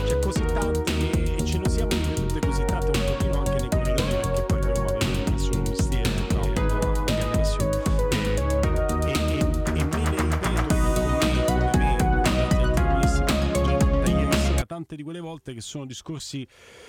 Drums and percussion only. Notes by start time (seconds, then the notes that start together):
0.10 closed hi-hat
0.23 closed hi-hat
0.36 kick, closed hi-hat
0.49 closed hi-hat
0.62 closed hi-hat
0.75 closed hi-hat
0.87 snare, closed hi-hat
1.01 closed hi-hat
1.13 kick, closed hi-hat
1.26 closed hi-hat
1.39 closed hi-hat
1.52 closed hi-hat
1.65 kick, closed hi-hat
1.78 closed hi-hat
1.91 snare, closed hi-hat
2.04 closed hi-hat
2.17 closed hi-hat
2.30 closed hi-hat
2.43 kick, closed hi-hat
2.56 closed hi-hat
2.69 kick, closed hi-hat
2.82 closed hi-hat
2.94 snare, closed hi-hat
3.08 closed hi-hat
3.20 kick, closed hi-hat
3.33 closed hi-hat
3.46 closed hi-hat
3.59 closed hi-hat
3.72 kick, closed hi-hat
3.85 closed hi-hat
3.98 snare, closed hi-hat
4.11 closed hi-hat
4.24 closed hi-hat
4.37 closed hi-hat
4.50 kick, closed hi-hat
4.63 closed hi-hat
4.76 closed hi-hat
4.88 closed hi-hat
5.01 snare, closed hi-hat
5.15 closed hi-hat
5.27 kick, closed hi-hat
5.40 closed hi-hat
5.53 closed hi-hat
5.66 closed hi-hat
5.79 kick, closed hi-hat
5.92 closed hi-hat
6.05 snare, closed hi-hat
6.18 closed hi-hat
6.30 kick, closed hi-hat
6.43 closed hi-hat
6.57 kick, closed hi-hat
6.69 closed hi-hat
6.82 kick, closed hi-hat
6.95 closed hi-hat
7.08 snare, closed hi-hat
7.21 closed hi-hat
7.34 kick, closed hi-hat
7.47 closed hi-hat
7.60 closed hi-hat
7.73 closed hi-hat
7.86 kick, closed hi-hat
7.99 closed hi-hat
8.12 snare, closed hi-hat
8.25 closed hi-hat
8.37 closed hi-hat
8.50 closed hi-hat
8.63 kick, closed hi-hat
8.76 closed hi-hat
8.89 closed hi-hat
9.02 closed hi-hat
9.15 snare, closed hi-hat
9.28 closed hi-hat
9.41 kick, closed hi-hat
9.54 closed hi-hat
9.67 clap, closed hi-hat
9.80 clap, closed hi-hat
9.93 clap, closed hi-hat
10.06 clap, closed hi-hat
10.19 clap, closed hi-hat
10.32 clap, closed hi-hat
10.44 clap, closed hi-hat
10.57 clap, closed hi-hat
10.70 kick, closed hi-hat, crash
10.96 closed hi-hat
11.22 snare, clap, closed hi-hat
11.48 closed hi-hat
11.74 kick, closed hi-hat
11.99 kick, closed hi-hat
12.26 snare, clap, closed hi-hat
12.51 kick, closed hi-hat
12.77 kick, closed hi-hat
13.03 kick, closed hi-hat
13.29 snare, clap, closed hi-hat
13.55 closed hi-hat
13.81 kick, closed hi-hat
14.06 closed hi-hat
14.32 snare, clap, closed hi-hat
14.58 closed hi-hat